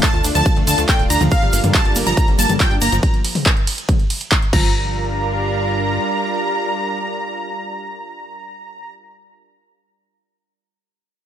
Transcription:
Already playing: analog synth pad A3 D4 F4
0.03 synth pluck A4, digital synth lead A5, supersaw synth A5, kick, clap, closed hi-hat, shaker
0.14 analog synth bass D2, synth pluck F4, closed hi-hat
0.24 analog synth bass D2, synth pluck D4, open hi-hat, ride, shaker
0.35 analog synth bass D2, synth pluck F3, supersaw synth A5, digital synth lead A5, closed hi-hat, shaker
0.46 synth pluck F3, kick, closed hi-hat, shaker
0.56 analog synth bass D2, synth pluck A3, closed hi-hat
0.67 analog synth bass D2, synth pluck D4, digital synth lead A5, supersaw synth A5, open hi-hat, ride, shaker
0.78 analog synth bass D2, synth pluck A3, closed hi-hat, shaker
0.89 synth pluck A4, supersaw synth G5, digital synth lead G5, kick, clap, closed hi-hat, shaker
0.99 analog synth bass D1, synth pluck F4, closed hi-hat
1.10 analog synth bass D2, synth pluck D4, supersaw synth A#5, digital synth lead A#5, open hi-hat, ride, shaker
1.21 analog synth bass D2, synth pluck F3, closed hi-hat, mid tom, shaker
1.31 synth pluck F3, analog synth pad G3 A4 A#4, supersaw synth F5, digital synth lead F5, kick, closed hi-hat, shaker
1.42 analog synth bass G1, synth pluck G3, closed hi-hat
1.53 analog synth bass G1, synth pluck A#3, open hi-hat, ride, shaker
1.63 analog synth bass G2, synth pluck G3, closed hi-hat, mid tom, shaker
1.74 synth pluck F4, digital synth lead A5, supersaw synth A5, kick, clap, closed hi-hat, shaker
1.85 analog synth bass G1, synth pluck D4, closed hi-hat
1.95 analog synth bass G1, synth pluck A#3, open hi-hat, ride, shaker
2.06 analog synth bass G1, synth pluck F3, digital synth lead A#5, supersaw synth A#5, closed hi-hat, shaker
2.17 synth pluck F3, kick, closed hi-hat, shaker
2.28 analog synth bass G1, synth pluck G3, closed hi-hat
2.39 analog synth bass G1, synth pluck A#3, digital synth lead A5, supersaw synth A5, open hi-hat, ride, shaker
2.49 analog synth bass G1, synth pluck G3, closed hi-hat, mid tom, shaker
2.60 synth pluck F4, supersaw synth G5, digital synth lead G5, kick, clap, closed hi-hat, shaker
2.71 analog synth bass G2, synth pluck D4, closed hi-hat
2.81 analog synth bass G1, synth pluck A#3, supersaw synth A#5, digital synth lead A#5, open hi-hat, ride, shaker
2.92 analog synth bass G1, synth pluck F3, closed hi-hat, shaker
3.03 kick, closed hi-hat
3.14 closed hi-hat
3.25 open hi-hat, ride
3.35 open hi-hat, mid tom
3.46 kick, clap, closed hi-hat
3.57 closed hi-hat
3.67 open hi-hat, ride
3.78 closed hi-hat
3.89 kick, closed hi-hat, mid tom
4.00 closed hi-hat
4.10 open hi-hat, ride
4.21 closed hi-hat
4.32 kick, clap, closed hi-hat
4.42 closed hi-hat
4.53 analog synth bass G1, synth pluck F3, analog synth pad G3 D4 F4 A#4, digital synth lead A#5, supersaw synth A#5, kick, crash

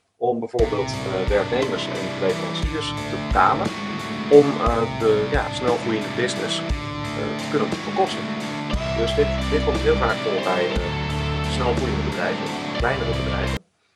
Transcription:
0.59 distorted electric guitar C3, kick, closed hi-hat
0.93 distorted electric guitar G3, closed hi-hat
1.27 distorted electric guitar D4, kick, closed hi-hat
1.60 distorted electric guitar E4, cross-stick, closed hi-hat
1.95 distorted electric guitar G3, closed hi-hat
2.29 distorted electric guitar E3, closed hi-hat
2.62 distorted electric guitar D3, kick, closed hi-hat
2.97 distorted electric guitar A3, closed hi-hat
3.30 distorted electric guitar C4, kick, closed hi-hat
3.64 distorted electric guitar F#4, snare, closed hi-hat
3.98 distorted electric guitar A3, closed hi-hat
4.31 distorted electric guitar D3, closed hi-hat
4.66 distorted electric guitar C3, kick, closed hi-hat
5.00 distorted electric guitar G3, closed hi-hat
5.33 distorted electric guitar D4, kick, closed hi-hat
5.67 distorted electric guitar E4, snare, closed hi-hat
6.01 distorted electric guitar G3, closed hi-hat
6.36 distorted electric guitar E3, closed hi-hat
6.69 distorted electric guitar D3, kick, closed hi-hat
7.04 distorted electric guitar A3, closed hi-hat
7.38 distorted electric guitar C4, closed hi-hat
7.72 distorted electric guitar F#4, snare, closed hi-hat
8.06 distorted electric guitar A3, closed hi-hat
8.40 distorted electric guitar D3, closed hi-hat
8.71 picked electric bass C2, distorted electric guitar C3 G3, overdriven electric guitar E3, lead electric guitar E5, kick, crash
8.76 distorted electric guitar C4 E4 G4
9.07 overdriven electric guitar C4, distorted electric guitar C4 E4 G4, closed hi-hat
9.38 distorted electric guitar G3 C4, overdriven electric guitar D4, lead electric guitar D5, closed hi-hat
9.43 distorted electric guitar E4 G4
9.74 distorted electric guitar C3 G3 C4 E4 G4, overdriven electric guitar E3, snare, closed hi-hat
10.08 distorted electric guitar G3 C4 E4 G4, overdriven electric guitar D4, closed hi-hat
10.39 overdriven electric guitar G4, lead electric guitar C5
10.43 closed hi-hat
10.72 picked electric bass D2, overdriven electric guitar F#3, lead electric guitar A4, closed hi-hat
10.76 distorted electric guitar D3 F#3 A3 D4, kick
11.09 overdriven electric guitar A3, distorted electric guitar A3 D4, closed hi-hat
11.13 distorted electric guitar F#3
11.43 distorted electric guitar D3 F#3 A3 D4, overdriven electric guitar C4, closed hi-hat
11.76 distorted electric guitar D3 F#3 A3 D4, overdriven electric guitar F#3, snare, closed hi-hat
12.10 distorted electric guitar D3 F#3 A3 D4, overdriven electric guitar C4, closed hi-hat
12.45 overdriven electric guitar F#4, closed hi-hat
12.75 distorted electric guitar C3 G3, overdriven electric guitar E3, lead electric guitar D5
12.80 picked electric bass C2, distorted electric guitar C4 E4, kick, closed hi-hat
13.12 distorted electric guitar G3 C4 E4, overdriven electric guitar C4, closed hi-hat
13.43 distorted electric guitar C3, lead electric guitar C5, closed hi-hat
13.48 distorted electric guitar G3 C4 E4, overdriven electric guitar D4

